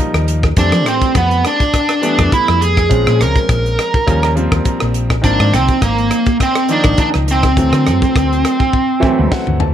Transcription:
Already playing: F3 G3 A#3 D#4
0.14 D#2, cross-stick, closed hi-hat
0.28 closed hi-hat
0.43 kick, cross-stick
0.57 F2 E3 G3 A3 C4 D4, kick, closed hi-hat
0.72 F3, cross-stick, closed hi-hat
0.86 A2 C4, cross-stick, closed hi-hat
1.02 kick, closed hi-hat
1.15 F2 B3, kick, cross-stick, closed hi-hat
1.31 closed hi-hat
1.45 D4, cross-stick, closed hi-hat
1.60 kick, closed hi-hat
1.74 kick, cross-stick, closed hi-hat
1.89 cross-stick, closed hi-hat
2.01 E3 G3 A3 B3, closed hi-hat
2.18 F2, kick, cross-stick, closed hi-hat
2.32 E4, muted fingered electric bass stroke, kick, closed hi-hat
2.48 F2, cross-stick
2.61 G#4, closed hi-hat
2.77 kick, cross-stick, closed hi-hat
2.89 A#1 F3 G#3 C4 C#4, kick, closed hi-hat
3.07 A#2, cross-stick, closed hi-hat
3.21 C#2 A#4, cross-stick, closed hi-hat
3.35 kick, closed hi-hat
3.49 A#1, kick, cross-stick, closed hi-hat
3.66 closed hi-hat
3.79 cross-stick, closed hi-hat
3.94 kick
4.07 D#2 F3 G3 A#3 C#4, kick, cross-stick, closed hi-hat
4.23 cross-stick, closed hi-hat
4.35 F3 G3 A#3 C4, closed hi-hat
4.52 D#2, kick, cross-stick, closed hi-hat
4.65 A#5, kick, closed hi-hat
4.80 A#1, cross-stick, closed hi-hat
4.94 closed hi-hat
5.10 kick, cross-stick
5.22 G#1 D#3 F3 A#3 C4 D4, kick, closed hi-hat
5.40 G#2, cross-stick, closed hi-hat
5.53 C2 C4, cross-stick, closed hi-hat
5.68 kick, closed hi-hat
5.82 G#1 A#3, kick, cross-stick, closed hi-hat
5.98 closed hi-hat
6.11 cross-stick, closed hi-hat
6.26 kick, closed hi-hat
6.40 C4, kick, cross-stick, closed hi-hat
6.55 cross-stick, closed hi-hat
6.69 D#3 F3 A#3 D4 D#4, closed hi-hat
6.84 G#1, kick, cross-stick, closed hi-hat
6.98 D4, kick, closed hi-hat
7.14 C#2, cross-stick
7.28 C4, closed hi-hat
7.43 kick, cross-stick, closed hi-hat
7.56 D2 E3 F#3 A3 C4, kick, closed hi-hat
7.72 D3, cross-stick, closed hi-hat
7.87 F#2, cross-stick, closed hi-hat
8.02 kick, closed hi-hat
8.16 D2, kick, cross-stick, closed hi-hat
8.33 closed hi-hat
8.45 cross-stick, closed hi-hat
8.60 kick
8.73 kick
9.00 E3 F#3 A3 C4 E5, kick
9.19 D2
9.31 F#5, kick, snare
9.47 D2, mid tom
9.60 A5, floor tom

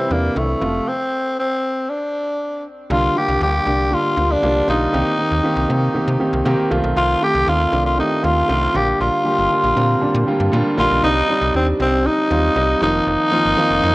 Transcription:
Already playing: C3 E3 G3 C4 E4
0.09 E2 C3 E3 G3 A#3 D4
0.35 C2 C3 E3 G3 A3 E4
0.60 F1 C3 F3 A3 F4
0.88 C4
1.39 C4
1.90 D4
2.90 C2 D3 G3 A#3 F4
3.15 D3 G3 A#3 F4 G4
3.28 C2
3.41 D2 D3 G3 A#3 F4 G4
3.65 C2 D3 G3 A#3 D4
3.91 D3 G3 A#3 F4
4.16 D2 D3 G3 A#3 F4
4.32 D4
4.42 C2 D3 G3 A#3 F4
4.68 B1 D3 G3 A#3 D#4 F4
4.93 C2 D#3 A#3 C4 G4
5.18 D#3 A#3 C4 G4
5.31 D#2
5.43 D#3 A#3 C4 G4
5.57 C2
5.69 C3 D#3 A#3 C4 G4
5.94 C3 D#3 A#3 C4 G4
6.08 C3
6.20 D#3 A#3 C4 G4
6.33 C2
6.45 C3 D#3 A#3 C4 G4
6.70 C2 D#3 A3 C4 F4
6.84 B1
6.97 C2 F4
7.21 D#3 A3 C4 F4 G4
7.35 C2
7.47 D#2 D#3 A3 C4 F4
7.72 C2 D#3 A3 C4 D4
7.86 F4
7.98 D#3 A3 C4 D#4 G4
8.23 D#2 D#3 A3 C4 F4
8.48 C2 D#3 A3 C4 F4
8.74 A#1 D3 G3 A#3 F4 G4
9.00 A#1 F4
9.24 D3 G3 A#3 G4
9.39 G1
9.50 D3 G3 A#3 F4
9.64 A#1
9.76 A#2 D3 G3 A#3 C4 A#5
10.01 A#2 D3 G3 A#3 D4 A5
10.14 A#2
10.27 D3 G3 A#3 F4 G5
10.40 G2
10.52 A#2 D3 G3 A#3 F4 F5
10.77 A#1 D3 G3 A#3 F4 F5
10.91 B1
11.03 C2 G3 C4 D#4
11.29 G3 C4 D#4
11.41 C2
11.54 D#2 G3 C4 D4
11.79 C2 G3 C4 D#4
12.05 G3 C4 D#4
12.30 D#2 G3 C4 F4
12.55 C2 G3 C4 D#4
12.81 F1 D#3 F3 A#3 C4 D#4 F4
13.07 F1
13.32 D#3 F3 A#3 C4 F4
13.45 G1
13.57 D#3 F3 A#3 C4 F4
13.71 F1
13.83 F2 D#3 F3 A#3 C4 F4

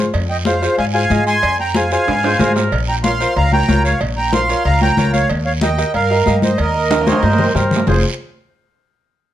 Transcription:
0.14 F2, cowbell, long guiro
0.29 D#5 G5, high conga
0.45 F4 G#4 C5 F5, high conga, short guiro
0.62 F4 G#4 C5, short guiro
0.78 G#2 F5 G#5, cowbell, high conga, long guiro
0.94 F4 G#4 C5 F5 G#5
1.10 G#2 F4 G#4 D#5, high conga, short guiro
1.27 G#5 C6, short guiro
1.43 F2, cowbell, long guiro
1.59 G5 A#5, high conga
1.74 F4 G#4 C5 F5 G#5, high conga, short guiro
1.91 F4 G#4 C5 F5 G#5, short guiro
2.07 G#2, cowbell, high conga, high timbale, long guiro
2.23 F4 G#4 C5, high timbale
2.39 G#2 F4 G#4 A#4 C5, high conga, low conga, low timbale, short guiro
2.56 A#4, low timbale, short guiro
2.72 A#1, cowbell, long guiro
2.88 G5 A#5, high conga
3.04 F4 A#4 C#5 F5 C6, high conga, short guiro
3.20 F4 A#4 C5, short guiro
3.36 C#2 F5 A#5, cowbell, high conga, long guiro
3.52 F4 A#4 C#5 G5 A#5, high conga
3.68 C#2 F4 A#4 C#5, high conga, low timbale, short guiro
3.85 C#5 F5, short guiro
4.01 A#1, cowbell, long guiro
4.16 G5 A#5, high conga
4.33 F4 A#4 C5 F5 C6, high conga, short guiro
4.49 F4 A#4 C#5, short guiro
4.65 C#2 F5 A#5, cowbell, high conga, long guiro
4.81 F4 A#4 C#5 G5 A#5, high conga
4.97 C#2 F4 A#4 C#5, high conga, low conga, short guiro
5.13 C#5 F5, high conga, short guiro
5.29 D#2, cowbell, long guiro
5.45 C#5 F5, high conga
5.61 G4 A#4 D#5 G5, high conga, short guiro
5.78 G4 A#4 D#5, short guiro
5.94 G2 A#4 F5, cowbell, high conga, long guiro
6.10 G4 A#4 D#5
6.26 G2 G4 A#4 D#5, high conga, short guiro
6.42 C5 D#5, high conga, short guiro
6.58 D#2 A#4 D#5, cowbell, long guiro
6.74 high conga
6.90 G4 A#4 D#5, high conga, high timbale, short guiro
7.01 high timbale
7.06 G4 A#4 C5 C#5, high conga, short guiro
7.12 high timbale
7.23 G2 C5, cowbell, high conga, low timbale, long guiro
7.33 low timbale
7.38 G4 A#4 C5, low conga
7.44 low timbale
7.54 G2 G4 A#4 C5, low conga, low timbale, short guiro
7.71 low conga, short guiro
7.76 low timbale
7.87 F1 F4 G#4 C5, low conga, low timbale, long guiro

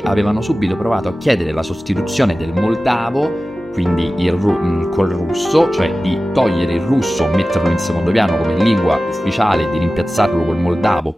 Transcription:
Already playing: D#4
0.03 D#1 D#2 A4
0.36 G3
0.68 G4
0.99 D#4
1.32 G4
1.63 D#4
1.96 G1 G2 A#4
2.27 G3
2.57 F4 C5
2.91 G3
3.23 D4 A#4
3.56 F4
3.84 G1 G2 A4
4.18 G3
4.49 F4 G4
4.81 G3
5.13 D4
5.29 F4
5.45 F4 G4
5.60 A4
5.77 G1 G2 A#4
6.11 G3
6.41 E4 C5
6.72 C4
7.02 G4 A#4
7.19 D5
7.34 E4 C5
7.50 D5
7.65 G1 G2 C5
7.97 G3
8.28 E4 D5
8.44 A#4
8.60 C4 C5
8.77 A#4
8.92 G4 C5
9.23 E4
9.54 F1 F2 C5
9.88 G3
10.17 F4 D5
10.50 C4
10.83 G4 C5

